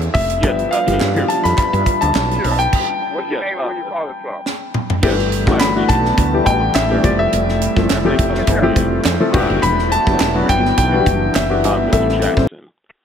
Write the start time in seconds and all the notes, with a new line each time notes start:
Already playing: F3 A3 C4 E4 A4
0.01 closed hi-hat
0.14 F1 E5, kick, open hi-hat
0.30 closed hi-hat
0.43 G1 F3 G3 B3 D4 F4 G4 B4, kick, closed hi-hat
0.59 closed hi-hat
0.71 F5, closed hi-hat
0.87 G1 F3 G3 B3 D4 G4, snare, closed hi-hat
1.00 G2, snare, clap
1.16 F3 G3 B3 D4 G4, closed hi-hat
1.28 A5, closed hi-hat
1.44 F2 B5, snare, closed hi-hat
1.57 B5, kick, clap, closed hi-hat
1.73 G2, closed hi-hat
1.86 kick, closed hi-hat
2.01 D2 A5, closed hi-hat
2.15 B1, snare, clap
2.31 closed hi-hat
2.44 B1, open hi-hat
2.51 A5
2.59 G5, closed hi-hat
2.73 kick, crash
4.46 snare
4.74 mid tom
4.90 floor tom
5.02 G1 E3 G3 A3 B3 D4 G4, kick, crash
5.19 snare
5.32 closed hi-hat
5.46 A1 E3 A3 B3 D4 F#4, kick, snare
5.60 G1 B5, snare, clap, closed hi-hat
5.75 E3 A3 B3 D4 F#4
5.88 B1 A5, kick, closed hi-hat
6.05 snare
6.17 D2, kick, closed hi-hat
6.33 E3 A3 B3 D4 G4
6.46 A1 G5, kick, closed hi-hat
6.75 A1 E5, snare, clap, closed hi-hat
6.90 E3 A3 B3 D4 G4
7.03 F1 F3 A3 C4 E4 G4 D5, kick, closed hi-hat
7.19 E5
7.33 F1, closed hi-hat
7.49 snare
7.61 closed hi-hat
7.76 G1 F3 A3 C4 E4 A4, kick, snare
7.89 F1, snare, clap, closed hi-hat
8.04 F3 A3 C4 E4 G4
8.19 F1, kick, closed hi-hat
8.35 snare
8.47 G1, kick, closed hi-hat
8.62 F3 A3 C4 E4 G4
8.76 F1, kick, closed hi-hat
9.05 F2, snare, clap, closed hi-hat
9.20 F3 A3 C4 E4 A4
9.33 E1 E3 B3 D4 E4 F#4 G4, kick, crash
9.50 F#1
9.62 E1 B5, closed hi-hat
9.79 snare
9.92 A5, closed hi-hat
10.06 F#1 F#3 B3 D4 E4 G4, kick, snare
10.20 E1, snare, clap, closed hi-hat
10.34 F#3 B3 D4 E4 F#4
10.49 G1 G5, kick, closed hi-hat
10.66 snare
10.77 B1 G5, kick, closed hi-hat
10.92 G3 B3 D4 E4 F#4
11.00 G4
11.06 F#1, kick, closed hi-hat
11.35 F#1 E5, snare, clap, closed hi-hat
11.50 B3 D4 E4 F#4 G4
11.64 G1, closed hi-hat
11.92 A1 G3 A3 C4 E4 G4 A4 E5, kick, closed hi-hat
12.09 snare
12.22 closed hi-hat
12.36 A1 G3 A3 C4 E4 C5, kick, snare